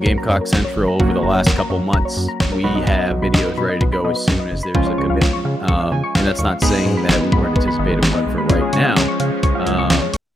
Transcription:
0.00 0.96 F#3 medium
0.00 0.96 A#3 medium
0.00 0.96 C#4 medium
0.00 0.96 F#4 medium
0.06 0.17 F#1 loud
0.06 0.16 A#4 medium
0.06 kick loud
0.18 0.28 A#5 medium
0.29 0.40 F#2 loud
0.29 0.39 C#5 medium
0.41 0.51 A#4 medium
0.53 0.63 F#1 loud
0.53 kick loud
0.53 snare loud
0.65 0.75 C#5 medium
0.76 0.87 G#1 medium
0.88 0.98 A#5 medium
1.00 1.10 F#1 loud
1.00 2.60 F#3 medium
1.00 2.60 A#3 medium
1.00 2.60 C#4 medium
1.00 2.60 F#4 medium
1.00 kick loud
1.11 1.22 A#4 medium
1.23 1.34 F#1 loud
1.23 1.33 A#5 medium
1.35 1.45 F#1 loud
1.35 1.45 C#5 medium
1.47 1.57 F#1 loud
1.47 1.57 A#4 medium
1.47 kick loud
1.47 snare loud
1.58 1.68 A#5 medium
1.70 1.81 F#2 loud
1.70 1.80 C#5 medium
1.93 2.04 F#1 loud
1.93 2.04 A#5 medium
1.93 kick loud
2.05 2.15 C#5 medium
2.17 2.28 F#2 medium
2.28 2.39 A#5 loud
2.40 2.51 F#1 loud
2.40 2.50 C#5 medium
2.40 kick loud
2.40 snare loud
2.52 2.62 A#4 medium
2.64 2.96 B1 loud
2.64 4.48 F#3 medium
2.64 4.47 B3 medium
2.64 4.48 D#4 medium
2.64 4.48 F#4 medium
2.64 2.74 B5 medium
2.75 2.86 D#5 medium
2.87 2.97 B5 medium
2.87 kick loud
2.99 3.09 D#5 medium
3.11 3.21 B1 loud
3.22 3.33 B1 loud
3.22 3.32 B5 loud
3.34 3.45 B1 loud
3.34 3.44 D#5 medium
3.34 kick loud
3.34 snare loud
3.46 3.56 B4 medium
3.57 3.68 B2 medium
3.57 3.68 B5 medium
3.69 3.79 D#5 medium
3.81 3.92 B1 loud
3.81 3.91 B4 medium
3.81 kick loud
3.93 4.03 B5 loud
4.04 4.15 B2 loud
4.04 4.15 D#5 medium
4.16 4.26 B4 medium
4.28 4.38 F#2 medium
4.28 kick loud
4.28 snare loud
4.40 4.50 D#5 medium
4.51 4.62 F#1 medium
4.63 4.73 B5 loud
4.75 4.85 C#2 loud
4.75 6.58 F3 medium
4.75 6.58 G#3 medium
4.75 6.58 C#4 medium
4.75 6.58 F4 medium
4.75 kick loud
4.87 4.97 C#5 medium
4.98 5.09 C#2 loud
4.98 5.08 C#6 medium
5.10 5.20 C#2 loud
5.10 5.20 F5 medium
5.21 5.32 C#2 loud
5.21 5.32 C#5 medium
5.21 kick loud
5.21 snare loud
5.33 5.43 C#6 medium
5.45 5.56 C#3 loud
5.45 5.55 F5 medium
5.68 5.79 C#2 loud
5.68 5.79 C#6 medium
5.68 kick loud
5.80 5.90 F5 medium
5.92 6.02 C#3 loud
5.92 6.14 G#5 medium
6.04 6.14 C#6 loud
6.15 6.26 C#2 loud
6.15 6.25 F5 medium
6.15 6.59 F5 medium
6.15 kick loud
6.15 snare loud
6.27 6.37 C#5 medium
6.39 6.49 D#2 medium
6.39 6.49 C#6 medium
6.50 6.61 F5 medium
6.62 6.73 G#1 loud
6.62 8.48 D#3 medium
6.62 10.16 G#3 medium
6.62 8.46 G#3 medium
6.62 8.48 B3 medium
6.62 8.46 B3 medium
6.62 8.46 D#4 medium
6.62 8.46 G#4 medium
6.62 6.72 B5 loud
6.62 kick loud
6.62 crash medium
6.74 6.84 D#5 medium
6.86 6.96 G#2 loud
6.97 7.07 B5 loud
7.09 7.20 G#1 loud
7.09 7.19 D#5 medium
7.09 snare loud
7.21 7.31 B4 medium
7.32 7.43 G#2 loud
7.32 7.43 B5 loud
7.32 kick medium
7.44 7.54 D#5 medium
7.56 7.66 G#1 loud
7.56 7.66 B4 medium
7.56 kick medium
7.68 7.78 B5 medium
7.79 7.90 G#1 loud
7.79 7.90 D#5 medium
7.91 8.02 G#1 medium
7.91 8.01 B4 medium
8.03 8.13 G#1 loud
8.03 snare loud
8.14 8.25 D#5 medium
8.26 8.37 B1 medium
8.38 8.48 B5 medium
8.49 8.60 C#2 loud
8.49 10.16 F3 medium
8.49 10.16 G#3 medium
8.49 10.16 C#4 medium
8.49 10.16 F4 medium
8.49 10.16 G#4 medium
8.49 kick loud
8.49 closed hi-hat medium
8.61 8.72 C#5 medium
8.73 8.84 C#3 loud
8.73 8.83 C#6 medium
8.73 closed hi-hat medium
8.85 8.95 F5 medium
8.96 9.07 C#2 loud
8.96 9.07 C#5 medium
8.96 snare loud
8.96 closed hi-hat medium
9.08 9.18 C#6 medium
9.20 9.31 C#3 loud
9.20 9.30 F5 medium
9.20 closed hi-hat medium
9.43 9.54 C#2 loud
9.43 9.54 C#6 medium
9.43 kick medium
9.43 closed hi-hat medium
9.55 9.65 F5 medium
9.67 9.77 C#2 loud
9.67 closed hi-hat medium
9.79 9.89 C#2 loud
9.79 9.89 C#6 loud
9.90 10.01 C#2 loud
9.90 10.00 F5 medium
9.90 snare loud
9.90 closed hi-hat medium
10.02 10.12 C#5 medium

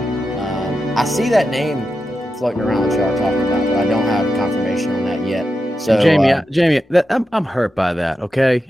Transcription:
0.00 2.53 B1 soft
0.00 2.07 D3 soft
0.00 2.12 A3 soft
0.00 2.27 B3 soft
0.00 2.12 F#4 medium
0.00 2.27 F#4 soft
0.00 2.28 A4 soft
0.00 2.32 B4 soft
0.00 2.07 D5 soft
0.00 2.28 F#5 soft
0.23 0.95 B3 soft
0.68 1.40 A4 soft
1.14 1.88 B4 soft
1.60 2.37 F#5 soft
2.08 2.56 B4 soft
2.56 5.76 B1 soft
2.56 5.76 A3 soft
2.56 5.77 B3 soft
2.56 5.77 B3 medium
2.56 5.77 D4 soft
2.56 5.77 F#4 medium
2.56 5.77 A4 soft
2.56 5.77 B4 medium
2.56 5.77 D5 soft
2.56 5.77 F#5 soft
2.63 5.83 B2 soft
2.70 5.91 D4 soft
2.77 5.97 F#4 soft
2.84 6.05 A4 soft
2.91 6.11 F#5 soft

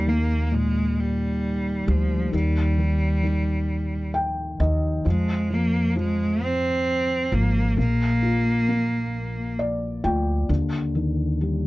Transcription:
0.00 1.84 D#2 medium
0.00 2.29 D#4 soft
0.06 1.84 D#3 soft
0.06 0.46 A#3 medium
0.46 0.56 A#3 soft
0.52 2.29 A#2 soft
0.52 1.01 G#3 medium
0.99 1.91 G3 medium
1.87 2.31 D2 medium
1.87 2.34 F3 medium
1.87 2.32 G3 soft
2.32 4.56 D#2 medium
2.32 2.76 D#3 soft
2.32 4.12 G3 medium
2.78 3.21 D#3 soft
3.23 4.59 D#3 soft
4.14 4.56 G5 medium
4.60 5.02 D#2 medium
4.60 5.04 D#3 soft
4.60 5.02 D#5 medium
5.05 7.28 F2 medium
5.05 5.49 F3 medium
5.09 5.55 G#3 medium
5.50 5.94 F3 soft
5.50 5.98 A#3 medium
5.96 7.30 F3 soft
5.96 6.45 G#3 medium
6.44 7.36 C4 medium
7.32 7.75 G#1 medium
7.32 7.76 F3 soft
7.32 7.78 A#3 medium
7.77 10.00 A#1 medium
7.77 8.67 A#3 soft
7.77 9.56 A#3 medium
8.22 10.00 F4 soft
8.68 10.46 A#3 soft
9.59 10.01 D5 soft
10.04 10.47 D2 medium
10.04 10.48 F4 soft
10.04 10.46 G5 soft
10.49 11.67 D#2 medium
10.49 11.67 D3 soft
10.95 11.67 D#3 soft
11.41 11.67 G3 soft

